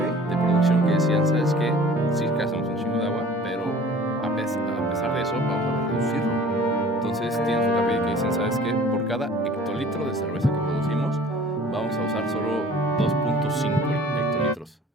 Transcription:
0.25 tuba F3, trombone A3, trumpet F4, cornet A4
0.53 trumpet D4
0.81 tuba D#3, trombone G3, trumpet C4, cornet C5
1.09 trumpet C4
1.38 tuba D3, trombone F3, trumpet D4, cornet A#4
1.67 trumpet F4
1.94 tuba A#2, trombone G3, trumpet D#4, cornet A#4
2.23 trumpet D4
2.51 tuba G2, trombone A#3, trumpet D4, cornet D5
2.80 tuba A2
3.08 tuba A#2
3.64 tuba C3, trombone A3, trumpet C4
3.93 tuba A2
4.20 tuba A2, trombone C4, trumpet D#4, cornet C5
4.50 tuba G2
4.77 tuba F2, trombone D4, trumpet F4, cornet A4
5.06 tuba C3
5.33 tuba D3, trombone A3, trumpet F4
5.62 tuba C3
5.89 tuba A#2, trombone A#3, trumpet D4, cornet G4
6.18 tuba A2
6.46 tuba G2, trumpet D4, cornet A#4
6.74 tuba G2
7.02 tuba A#2, trombone A#3, trumpet F4, cornet D5
7.31 trumpet D4
7.59 tuba G2, trumpet D4, cornet A#4
7.87 tuba F2
8.14 tuba C3, trombone A3, trumpet C4, cornet C5
8.43 tuba A#2
8.71 tuba A2, trombone C4
9.28 tuba G2, trombone D4, trumpet G4, cornet D5
9.56 trombone A#3
9.85 trombone A3
10.14 trombone G3
10.42 tuba D3, trombone F#3, trumpet A4, cornet D5
10.71 trombone A3
11.00 trombone A3
11.29 trombone F#3
11.56 tuba A#2, trumpet D4, cornet G4
11.85 tuba A2
12.13 tuba G2, trumpet D#4
12.70 tuba D3, trumpet D4, cornet F#4
12.98 tuba C3
13.25 tuba D3, cornet A4
13.55 tuba C3
13.82 tuba D3, trumpet F#4, cornet D5
14.11 tuba A#2
14.39 tuba A2, cornet C5

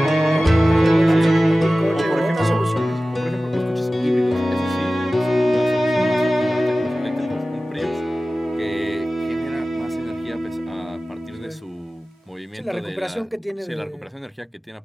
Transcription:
Already playing: steel-string acoustic guitar A2 C#4 E4 A4, mandolin A3 E5, string section A4 E5 C#6
0.05 cello D#3, mandolin C#5
0.40 cello E3
0.44 upright bass E2, steel-string acoustic guitar A2 A4, mandolin A3
0.84 steel-string acoustic guitar E3, mandolin E4
1.23 steel-string acoustic guitar E4, mandolin E5
1.61 steel-string acoustic guitar E3, mandolin C#5
1.99 mandolin E4
2.37 steel-string acoustic guitar A2, mandolin C#5
2.76 steel-string acoustic guitar B2 F#4
3.15 steel-string acoustic guitar B3
3.53 steel-string acoustic guitar F#3
3.92 cello B3, steel-string acoustic guitar F#4
4.31 steel-string acoustic guitar F#2 D#4, cello C#4
5.12 steel-string acoustic guitar B2 F#4, cello D#4
5.53 steel-string acoustic guitar B3
5.96 steel-string acoustic guitar F#3
6.41 steel-string acoustic guitar F#4
6.85 steel-string acoustic guitar C#3
7.30 steel-string acoustic guitar D#3
7.75 steel-string acoustic guitar E2 E3, cello E4
7.80 steel-string acoustic guitar B3 F#4 G#4

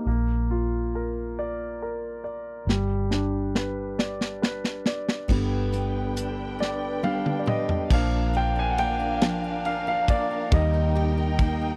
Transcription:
0.06 fingered electric bass A#1, grand piano A#3
0.51 grand piano F4
0.95 grand piano A#4
1.39 grand piano D5
1.82 grand piano A#4
2.24 grand piano D5
2.67 fingered electric bass G1, grand piano G3, snare
3.11 grand piano D4, snare
3.55 grand piano B4, snare
3.99 grand piano D5, snare
4.21 snare
4.42 grand piano B4, snare
4.64 snare
4.86 grand piano D5, snare
5.09 snare
5.28 fingered electric bass G1, string section D3 B4 G5, grand piano D3 G3 B3, steel-string acoustic guitar B3, kick, crash
5.72 steel-string acoustic guitar B3, closed hi-hat
6.16 steel-string acoustic guitar D4, closed hi-hat
6.59 steel-string acoustic guitar B3, grand piano D5, snare
7.03 grand piano G3 B3 D4 F5, steel-string acoustic guitar D4, high tom
7.26 mid tom
7.39 grand piano D5
7.46 steel-string acoustic guitar G4, grand piano D#5, mid tom
7.69 floor tom
7.90 fingered electric bass A#1, steel-string acoustic guitar F3, grand piano F3 A#3 D4 F5, string section D4 A#4 F5, kick, crash
8.11 steel-string acoustic guitar D4
8.33 steel-string acoustic guitar F4, grand piano G5, ride
8.56 steel-string acoustic guitar D4, grand piano G#5
8.71 grand piano F#5
8.78 steel-string acoustic guitar A#3, grand piano G5, ride
9.00 steel-string acoustic guitar D4
9.22 steel-string acoustic guitar F3, snare, ride
9.44 steel-string acoustic guitar D4
9.65 steel-string acoustic guitar F4, grand piano F5, ride
9.87 steel-string acoustic guitar D4, grand piano F5
10.08 steel-string acoustic guitar A#3, grand piano D5, kick, ride
10.31 steel-string acoustic guitar D4
10.52 fingered electric bass D#2, steel-string acoustic guitar D#3, grand piano G3 A#3 D#4 D#5, string section D#4 G5, kick, ride
10.74 steel-string acoustic guitar D#4
10.96 steel-string acoustic guitar G4, ride
11.18 steel-string acoustic guitar D#4
11.39 steel-string acoustic guitar A#3, kick, ride
11.62 steel-string acoustic guitar D#4

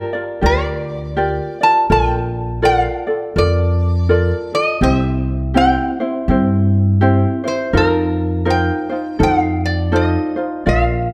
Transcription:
Already playing: ukulele F4 G4 A#4 D5, resonator guitar played with a steel bar A#4
0.13 ukulele F4 A#4 D5
0.41 upright bass D2, ukulele F4 G4 A#4 D5
0.46 resonator guitar played with a steel bar D5
1.17 ukulele F4 G4 A#4 D5
1.61 ukulele F4 A#4 D5, resonator guitar played with a steel bar A5
1.90 upright bass A#1, ukulele F4 A4 A#4 D5, resonator guitar played with a steel bar G5
2.62 ukulele F4 A4 A#4 D5, resonator guitar played with a steel bar F5
3.07 ukulele F4 A4 D5
3.36 upright bass F2, ukulele F4 A4 A#4 D5, resonator guitar played with a steel bar D5
4.09 ukulele F4 A4 A#4 D5
4.54 ukulele F4 A4, resonator guitar played with a steel bar D#5
4.81 upright bass C2, ukulele C4 E4 G4 C5, resonator guitar played with a steel bar D#5
4.94 resonator guitar played with a steel bar E5
5.54 ukulele C4 E4 G4 C5, resonator guitar played with a steel bar G5
6.00 ukulele C4 E4 C5
6.28 upright bass G2, ukulele C4 E4 G4 C5
7.01 ukulele C4 E4 G4 C5
7.44 ukulele C4 E4 C5, resonator guitar played with a steel bar C5
7.73 upright bass F2, ukulele D#4 F4 A#4 C5
7.77 resonator guitar played with a steel bar A#4
8.45 ukulele D#4 F4 A#4 C5
8.50 resonator guitar played with a steel bar G5
8.89 ukulele D#4 F4 C5
9.19 upright bass F2, ukulele D#4 F4 A4 C5
9.23 resonator guitar played with a steel bar F#5
9.40 resonator guitar played with a steel bar F5
9.66 resonator guitar played with a steel bar D5
9.92 ukulele D#4 F4 A4 C5, resonator guitar played with a steel bar D#5
10.36 ukulele D#4 F4 C5
10.66 upright bass A#1, ukulele F4 A#4 D5 F5, resonator guitar played with a steel bar F5

